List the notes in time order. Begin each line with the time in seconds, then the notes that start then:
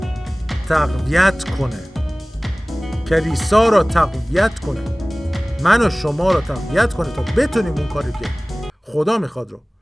Already playing: D#3 F#3 A#3 C#4 F#4
0.02 D#2 F#4, kick, closed hi-hat, high conga, shaker
0.15 closed hi-hat, low conga
0.26 kick, clap, open hi-hat, shaker
0.40 A#1, closed hi-hat, high conga, shaker
0.50 kick, clap, closed hi-hat, shaker
0.64 closed hi-hat
0.74 C#2 D#3 F#3 A#3 C#4 F#4, open hi-hat, high conga, shaker
0.88 D#4, shaker
0.99 kick, closed hi-hat, shaker
1.12 D#3 F#3 A#3 C#4 F#4, closed hi-hat
1.23 A#1 C#4, open hi-hat, high conga, shaker
1.37 shaker
1.47 D#3 F#3 A#3 C#4 F#4, kick, clap, closed hi-hat, shaker
1.60 closed hi-hat, high conga, low conga
1.71 open hi-hat, shaker
1.85 closed hi-hat, shaker
1.95 C#2 D#4, kick, closed hi-hat, high conga, shaker
2.09 closed hi-hat, low conga
2.20 open hi-hat, shaker
2.34 G#1, closed hi-hat, high conga, shaker
2.44 kick, clap, closed hi-hat, shaker
2.58 closed hi-hat
2.68 B1 G#3 B3 C#4 D#4 E4, open hi-hat, high conga, shaker
2.82 B3, shaker
2.93 kick, closed hi-hat, shaker
3.05 G#3 B3 C#4 D#4 E4, closed hi-hat
3.17 B3, open hi-hat, high conga, low conga, shaker
3.30 E2, high woodblock, shaker
3.41 kick, clap, closed hi-hat, shaker
3.54 C#2, closed hi-hat, high conga, low conga
3.64 G#3 B3 C#4 D#4 E4, open hi-hat, high woodblock, shaker
3.79 C#2, shaker
3.89 C#2 E4, kick, closed hi-hat, high conga, shaker
4.03 closed hi-hat, low conga
4.13 kick, clap, open hi-hat, shaker
4.27 G#1, closed hi-hat, high conga, shaker
4.37 kick, clap, closed hi-hat, shaker
4.51 closed hi-hat
4.61 B1 D#3 G#3 B3 C#4 E4, open hi-hat, high conga, shaker
4.76 C#4, shaker
4.86 kick, closed hi-hat, shaker
4.99 G#3 B3 C#4 D#4 E4, closed hi-hat
5.10 C#4, open hi-hat, high conga, shaker
5.24 E2, shaker
5.34 kick, clap, closed hi-hat, shaker
5.48 C#2, closed hi-hat, high conga, low conga
5.59 open hi-hat, shaker
5.71 B1 D#3 F#3 A#3 B3 F#4, closed hi-hat, shaker
5.82 B1 F#4, kick, closed hi-hat, high conga, shaker
5.97 closed hi-hat, low conga
6.07 open hi-hat, shaker
6.21 F#1, closed hi-hat, high conga, shaker
6.31 kick, clap, closed hi-hat, shaker
6.45 closed hi-hat
6.55 F#1 D#3 F#3 A#3 B3 F#4, open hi-hat, high conga, shaker
6.69 D#4, shaker
6.80 kick, closed hi-hat, shaker
6.92 D#3 F#3 A#3 B3 F#4, closed hi-hat
7.04 D#4, open hi-hat, high conga, low conga, shaker
7.18 D#2, high woodblock, shaker
7.28 kick, clap, closed hi-hat, shaker
7.41 B1, closed hi-hat, high conga, low conga
7.51 D#3 F#3 A#3 B3 F#4, open hi-hat, high woodblock, shaker
7.66 B1, shaker
7.76 B1 D#4, kick, closed hi-hat, high conga, shaker
7.90 closed hi-hat, low conga, high woodblock
8.00 kick, clap, open hi-hat, shaker
8.14 F#1, closed hi-hat, high conga, high woodblock, shaker
8.25 kick, clap, closed hi-hat, shaker
8.39 closed hi-hat
8.49 F#1 D#3 F#3 A#3 B3 F#4, open hi-hat, high conga, shaker
8.63 G#4, closed hi-hat, shaker